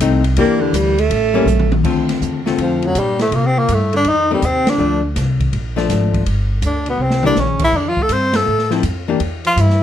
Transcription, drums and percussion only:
0.00 hi-hat pedal, ride
0.24 ride
0.37 kick, ride
0.74 kick, hi-hat pedal, ride
0.98 ride
1.10 kick, ride
1.47 hi-hat pedal, high tom
1.59 mid tom
1.72 mid tom
1.84 kick, crash
2.09 snare, ride
2.21 kick, hi-hat pedal
2.46 snare
2.58 kick, ride
2.82 ride
2.95 kick, hi-hat pedal, ride
3.19 snare, ride
3.32 kick, ride
3.69 kick, hi-hat pedal, ride
3.93 ride
4.04 kick, ride
4.42 kick, hi-hat pedal, ride
4.67 snare, ride
5.16 kick, snare, hi-hat pedal, ride
5.40 kick, ride
5.53 kick, ride
5.77 snare
5.89 kick, snare, hi-hat pedal, ride
6.14 kick, ride
6.26 kick, ride
6.62 kick, hi-hat pedal, ride
6.86 ride
7.10 snare
7.23 mid tom
7.36 snare, hi-hat pedal
7.59 kick, crash
7.73 kick
7.97 kick
8.09 kick, hi-hat pedal, ride
8.33 snare, ride
8.59 snare
8.71 snare
8.83 kick, hi-hat pedal, ride
9.20 kick, ride
9.45 ride
9.57 kick, hi-hat pedal, ride
9.70 snare

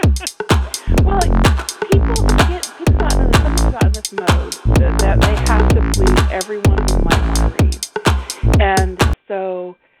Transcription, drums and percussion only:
0.03 kick
0.16 open hi-hat
0.27 open hi-hat
0.40 cross-stick
0.50 kick, clap
0.74 open hi-hat
0.98 kick
1.21 cross-stick, open hi-hat
1.45 kick, clap
1.58 clap
1.69 open hi-hat
1.82 cross-stick
1.92 kick
2.16 open hi-hat
2.29 cross-stick, open hi-hat
2.39 kick, clap
2.63 open hi-hat
2.87 kick
3.00 cross-stick
3.10 open hi-hat
3.34 kick, clap
3.58 open hi-hat
3.81 kick
3.94 open hi-hat
4.05 open hi-hat
4.18 cross-stick
4.28 kick, clap
4.52 open hi-hat
4.76 kick
4.99 cross-stick, open hi-hat
5.23 kick, clap
5.36 clap
5.46 open hi-hat
5.60 cross-stick
5.70 kick
5.94 open hi-hat
6.07 cross-stick, open hi-hat
6.17 kick, clap
6.41 open hi-hat
6.65 kick
6.78 cross-stick
6.88 open hi-hat
7.12 kick, clap
7.35 open hi-hat
7.59 kick
7.72 open hi-hat
7.83 open hi-hat
7.96 cross-stick
8.06 kick, clap
8.30 open hi-hat
8.54 kick
8.77 kick, cross-stick, open hi-hat
9.01 kick, clap

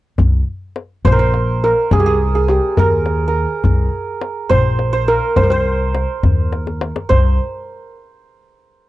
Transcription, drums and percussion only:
0.18 tombak dum
0.76 tombak tek
1.05 tombak dum
1.34 tombak tek
1.91 tombak dum
2.48 tombak tek
2.77 tombak dum
3.06 tombak tek
3.64 tombak dum
4.22 tombak tek
4.50 tombak dum
4.79 tombak tek
5.36 tombak dum
5.66 tombak ka
5.95 tombak tek
6.23 tombak dum
6.53 tombak tek
6.67 tombak ka
6.81 tombak tek
6.96 tombak ka
7.10 tombak dum

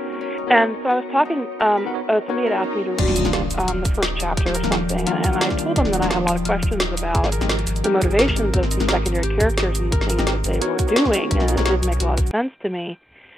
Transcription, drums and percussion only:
2.99 kick, closed hi-hat, crash
3.08 snare
3.16 closed hi-hat, shaker
3.25 snare, shaker
3.33 snare, closed hi-hat
3.51 closed hi-hat, shaker
3.60 shaker
3.68 closed hi-hat
3.85 kick, closed hi-hat, shaker
3.94 shaker
4.03 snare, closed hi-hat
4.20 closed hi-hat, shaker
4.37 kick, closed hi-hat
4.46 snare
4.55 closed hi-hat, shaker
4.64 snare, shaker
4.72 snare, closed hi-hat
4.89 closed hi-hat, shaker
4.98 shaker
5.07 closed hi-hat
5.24 kick, closed hi-hat, shaker
5.33 shaker
5.41 snare, closed hi-hat
5.50 kick, snare
5.59 closed hi-hat, shaker
5.76 kick, closed hi-hat
5.85 snare
5.93 closed hi-hat, shaker
6.02 snare, shaker
6.11 snare, closed hi-hat
6.28 closed hi-hat, shaker
6.37 shaker
6.45 closed hi-hat
6.63 kick, closed hi-hat, shaker
6.72 shaker
6.80 snare, closed hi-hat
6.97 closed hi-hat, shaker
7.15 kick, closed hi-hat
7.24 snare
7.32 closed hi-hat, shaker
7.41 snare, shaker
7.49 snare, closed hi-hat
7.59 closed hi-hat
7.67 closed hi-hat, shaker
7.76 closed hi-hat, shaker
7.84 closed hi-hat
8.02 kick, closed hi-hat, shaker
8.11 shaker
8.19 snare, closed hi-hat
8.28 kick, snare
8.36 closed hi-hat, shaker
8.54 kick, closed hi-hat
8.63 snare
8.71 closed hi-hat, shaker
8.80 snare, shaker
8.89 snare, closed hi-hat
9.06 closed hi-hat, shaker
9.15 shaker
9.23 closed hi-hat
9.40 kick, closed hi-hat, shaker
9.49 shaker
9.58 snare, closed hi-hat
9.75 closed hi-hat, shaker
9.92 kick, closed hi-hat
10.01 snare
10.10 closed hi-hat, shaker
10.19 snare, shaker
10.27 snare, closed hi-hat
10.44 closed hi-hat, shaker
10.53 shaker
10.62 closed hi-hat
10.79 kick, closed hi-hat, shaker
10.88 shaker
10.96 snare, closed hi-hat
11.05 kick, snare
11.14 closed hi-hat, shaker
11.31 kick, closed hi-hat
11.40 snare
11.48 closed hi-hat, shaker
11.57 snare, shaker
11.66 snare, closed hi-hat
11.83 closed hi-hat, shaker
11.92 shaker
12.00 closed hi-hat
12.18 kick, closed hi-hat, shaker
12.27 shaker

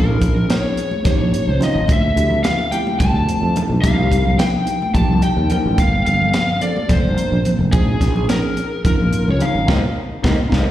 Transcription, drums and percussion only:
0.22 kick, closed hi-hat
0.36 low conga
0.50 snare, closed hi-hat
0.64 low conga
0.77 closed hi-hat
0.91 high conga
1.05 kick, snare, closed hi-hat, low conga
1.33 closed hi-hat, low conga
1.47 low conga
1.61 snare, closed hi-hat, low conga
1.88 kick, closed hi-hat, high conga
2.17 closed hi-hat, low conga
2.30 low conga
2.44 snare, closed hi-hat
2.59 low conga
2.72 closed hi-hat
2.87 high conga
3.00 kick, closed hi-hat, low conga
3.15 low conga
3.29 closed hi-hat
3.56 closed hi-hat, low conga
3.84 kick, closed hi-hat, high conga, low conga
4.12 kick, closed hi-hat
4.25 low conga
4.39 snare, closed hi-hat
4.54 low conga
4.67 closed hi-hat
4.82 high conga
4.95 kick, closed hi-hat, low conga
5.22 closed hi-hat, low conga
5.38 low conga
5.50 closed hi-hat, low conga
5.78 kick, closed hi-hat, high conga, low conga
6.06 closed hi-hat
6.21 low conga
6.34 snare, closed hi-hat
6.49 low conga
6.61 closed hi-hat
6.77 high conga
6.89 kick, snare, closed hi-hat, low conga
7.18 closed hi-hat, low conga
7.33 low conga
7.45 closed hi-hat, low conga
7.73 kick, closed hi-hat, high conga, low conga
8.01 kick, snare, closed hi-hat
8.16 low conga
8.29 snare, closed hi-hat
8.44 low conga
8.57 closed hi-hat
8.85 kick, closed hi-hat, low conga
9.13 closed hi-hat, low conga
9.28 low conga
9.40 closed hi-hat, low conga
9.68 kick, snare, high conga
10.24 kick, snare, high conga
10.52 kick, snare, high conga

